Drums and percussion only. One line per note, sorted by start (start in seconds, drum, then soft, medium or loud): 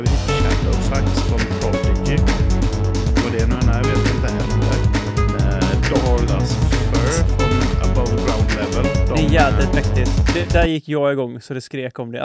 0.06 kick loud
0.06 closed hi-hat medium
0.06 closed hi-hat soft
0.06 crash medium
0.18 closed hi-hat soft
0.28 snare soft
0.28 closed hi-hat medium
0.40 snare medium
0.40 closed hi-hat soft
0.51 snare loud
0.51 clap loud
0.51 closed hi-hat medium
0.51 closed hi-hat soft
0.62 kick loud
0.73 closed hi-hat medium
0.85 closed hi-hat soft
0.95 closed hi-hat medium
0.95 closed hi-hat soft
1.07 snare medium
1.17 snare loud
1.17 closed hi-hat medium
1.29 kick medium
1.29 closed hi-hat soft
1.39 clap loud
1.39 closed hi-hat medium
1.39 closed hi-hat soft
1.51 snare soft
1.61 closed hi-hat medium
1.73 snare soft
1.73 closed hi-hat soft
1.84 kick loud
1.84 closed hi-hat medium
1.84 closed hi-hat soft
1.96 closed hi-hat soft
2.06 closed hi-hat medium
2.18 kick loud
2.18 closed hi-hat soft
2.28 snare loud
2.28 clap loud
2.28 closed hi-hat medium
2.28 closed hi-hat soft
2.40 kick loud
2.50 closed hi-hat medium
2.62 snare soft
2.62 closed hi-hat soft
2.73 closed hi-hat soft
2.73 closed hi-hat medium
2.84 closed hi-hat soft
2.95 snare soft
2.95 closed hi-hat medium
2.95 open hi-hat medium
3.06 kick loud
3.06 closed hi-hat soft
3.17 snare loud
3.17 clap loud
3.17 closed hi-hat medium
3.17 closed hi-hat soft
3.39 kick loud
3.39 closed hi-hat medium
3.51 closed hi-hat soft
3.61 kick loud
3.61 closed hi-hat medium
3.61 closed hi-hat soft
3.73 closed hi-hat soft
3.84 snare soft
3.84 closed hi-hat medium
3.95 snare medium
3.95 closed hi-hat soft
4.06 snare loud
4.06 clap loud
4.06 closed hi-hat medium
4.06 closed hi-hat soft
4.18 kick medium
4.28 closed hi-hat medium
4.40 snare soft
4.40 closed hi-hat soft
4.50 closed hi-hat soft
4.50 closed hi-hat medium
4.62 snare medium
4.72 snare soft
4.72 closed hi-hat medium
4.84 kick loud
4.84 closed hi-hat soft
4.95 snare loud
4.95 clap loud
4.95 closed hi-hat soft
4.95 closed hi-hat medium
5.06 closed hi-hat soft
5.17 kick loud
5.17 closed hi-hat medium
5.29 closed hi-hat soft
5.39 kick loud
5.39 closed hi-hat soft
5.39 closed hi-hat medium
5.51 closed hi-hat soft
5.62 snare loud
5.62 closed hi-hat medium
5.73 kick medium
5.73 closed hi-hat soft
5.84 clap loud
5.84 closed hi-hat medium
5.84 closed hi-hat soft
5.95 snare loud
5.95 closed hi-hat medium
6.06 kick medium
6.06 closed hi-hat medium
6.18 closed hi-hat medium
6.18 closed hi-hat soft
6.28 closed hi-hat medium
6.28 closed hi-hat soft
6.40 closed hi-hat soft
6.50 snare soft
6.50 closed hi-hat medium
6.50 open hi-hat medium
6.62 kick loud
6.62 closed hi-hat soft
6.72 snare loud
6.72 clap loud
6.72 closed hi-hat soft
6.72 closed hi-hat medium
6.94 snare loud
6.94 closed hi-hat medium
7.06 snare loud
7.06 closed hi-hat soft
7.06 closed hi-hat medium
7.17 kick loud
7.17 closed hi-hat soft
7.17 closed hi-hat medium
7.29 closed hi-hat soft
7.39 snare soft
7.39 closed hi-hat medium
7.51 snare medium
7.51 closed hi-hat soft
7.62 snare loud
7.62 clap loud
7.62 closed hi-hat medium
7.62 closed hi-hat soft
7.73 kick medium
7.84 closed hi-hat medium
7.95 closed hi-hat soft
8.06 closed hi-hat medium
8.06 closed hi-hat soft
8.18 snare medium
8.28 snare loud
8.28 closed hi-hat medium
8.40 kick medium
8.40 closed hi-hat soft
8.50 clap loud
8.50 closed hi-hat medium
8.50 closed hi-hat soft
8.62 snare soft
8.72 closed hi-hat medium
8.84 snare soft
8.84 closed hi-hat soft
8.95 kick loud
8.95 closed hi-hat soft
8.95 closed hi-hat medium
9.07 closed hi-hat soft
9.17 closed hi-hat medium
9.28 kick medium
9.28 closed hi-hat soft
9.39 snare loud
9.39 clap loud
9.39 closed hi-hat soft
9.39 closed hi-hat medium
9.51 kick medium
9.61 closed hi-hat medium
9.73 snare soft
9.73 closed hi-hat soft
9.84 closed hi-hat soft
9.84 closed hi-hat medium
9.96 closed hi-hat soft
10.06 snare soft
10.06 closed hi-hat medium
10.06 open hi-hat medium
10.17 kick loud
10.17 closed hi-hat soft
10.28 snare loud
10.28 clap loud
10.28 closed hi-hat soft
10.28 closed hi-hat medium
10.50 kick loud
10.50 closed hi-hat medium
10.62 closed hi-hat soft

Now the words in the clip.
Vi hittar Shadowfax från Prodigy. Mm. Vad det nu är vet vi inte heller. Eh, Douglas Fur från Above Ground Level. De, det är eh, jädrigt mäktigt. Det, där gick jag igång så det skrek om det.